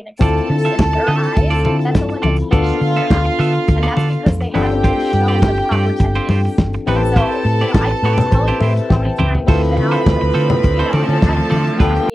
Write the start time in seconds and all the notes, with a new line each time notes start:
0.19 D2 C4 E4 F4 A4 D5 A5, kick, closed hi-hat
0.37 closed hi-hat
0.49 D3, muted clean electric guitar stroke
0.65 C4 F4 A4 E5, closed hi-hat
0.78 D2, muted clean electric guitar stroke, kick, snare, closed hi-hat, high conga
0.93 muted clean electric guitar stroke, closed hi-hat
1.07 D3 C4 F4 A4 E5
1.22 muted clean electric guitar stroke, closed hi-hat
1.36 D2, muted clean electric guitar stroke, kick, closed hi-hat, muted conga
1.50 C4 F4 A4 D5, closed hi-hat
1.65 D3 C4 E4 F4 A4 D5, muted conga
1.81 closed hi-hat
1.95 G2, kick, snare, closed hi-hat, high conga
2.09 muted clean electric guitar stroke, closed hi-hat
2.22 C#2 C4 F4 A4 D5, high conga
2.40 closed hi-hat
2.51 D2 B3 D4 F4 A4 D5 F5, kick, closed hi-hat
2.69 closed hi-hat
2.81 D3, muted clean electric guitar stroke, open hi-hat
2.96 B3 F4 A4 E5, closed hi-hat
3.10 D2, kick, snare, closed hi-hat, high conga
3.25 muted clean electric guitar stroke, closed hi-hat
3.39 D3 B3 F4 A4 E5, open hi-hat
3.55 closed hi-hat
3.68 D2, muted clean electric guitar stroke, kick, closed hi-hat, muted conga
3.83 B3 F4 A4 D5, closed hi-hat
3.96 D3 B3 F4 A4 D5, open hi-hat, muted conga
4.13 closed hi-hat
4.26 F2, kick, snare, closed hi-hat, high conga
4.41 muted clean electric guitar stroke, closed hi-hat
4.54 G1 C4 D4 F4 G4 A4 C5 G5, open hi-hat, high conga
4.70 muted clean electric guitar stroke, closed hi-hat
4.84 C4 F4 G4 C5, kick, closed hi-hat
5.00 closed hi-hat
5.13 G2, muted clean electric guitar stroke, open hi-hat, muted conga
5.28 C4 F4 G4 D5, closed hi-hat
5.42 G1, muted clean electric guitar stroke, kick, snare, closed hi-hat, high conga
5.56 muted clean electric guitar stroke, closed hi-hat
5.71 G2 C4 F4 G4 D5, open hi-hat
5.86 closed hi-hat
5.99 G1, muted clean electric guitar stroke, kick, closed hi-hat, muted conga
6.15 C4 F4 G4 C5, closed hi-hat
6.29 G2 C4 F4 G4 C5, open hi-hat, muted conga
6.45 muted clean electric guitar stroke, snare, closed hi-hat
6.58 G1, kick, snare, closed hi-hat, high conga
6.73 muted clean electric guitar stroke, closed hi-hat
6.86 A1 C4 E4 G4 A4 B4 C5 A5, open hi-hat, high conga
7.03 muted clean electric guitar stroke, closed hi-hat
7.16 C4 E4 G4 C5, kick, closed hi-hat
7.32 closed hi-hat
7.45 A2, muted clean electric guitar stroke, open hi-hat
7.61 C4 E4 G4 D5, closed hi-hat
7.74 A1, muted clean electric guitar stroke, kick, snare, closed hi-hat, high conga
7.89 muted clean electric guitar stroke, closed hi-hat
8.03 A2 C4 E4 G4 B4 D5, open hi-hat
8.18 muted clean electric guitar stroke, closed hi-hat, low conga
8.31 A1 C5, muted clean electric guitar stroke, kick, closed hi-hat, muted conga
8.47 C4 E4 G4 C5, closed hi-hat
8.60 A2 C4 E4 G4 C5 E5, open hi-hat, muted conga
8.77 muted clean electric guitar stroke, snare, closed hi-hat
8.90 A1 G5, kick, snare, high conga
9.05 muted clean electric guitar stroke, high tom
9.19 C#2 C4 E4 G4 C5, mid tom, high conga
9.35 floor tom
9.47 D2 D3 F3 A3 C4 E4 F4 A4 B4 C5 B5, kick, crash
9.64 closed hi-hat
9.76 D3, muted clean electric guitar stroke, open hi-hat, muted conga
9.92 C4 F4 A4 C5, closed hi-hat
10.06 D2, kick, snare, closed hi-hat, high conga
10.21 D2, muted clean electric guitar stroke, closed hi-hat
10.34 D3 C4 F4 A4 C5, open hi-hat
10.50 muted clean electric guitar stroke, closed hi-hat, low conga
10.63 D2, muted clean electric guitar stroke, kick, closed hi-hat, muted conga
10.79 C4 F4 A4 C5, closed hi-hat
10.93 D3 C4 F4 A4 D5 A5, open hi-hat, muted conga
11.08 D3, muted clean electric guitar stroke, closed hi-hat
11.22 D2, kick, snare, closed hi-hat, high conga
11.37 muted clean electric guitar stroke, closed hi-hat, high conga
11.50 D3 C4 F4 A4 D5, open hi-hat, high conga
11.67 closed hi-hat
11.79 D2 A3 B3 D4 F4 G4 A4 B4 G5, kick, closed hi-hat
11.96 closed hi-hat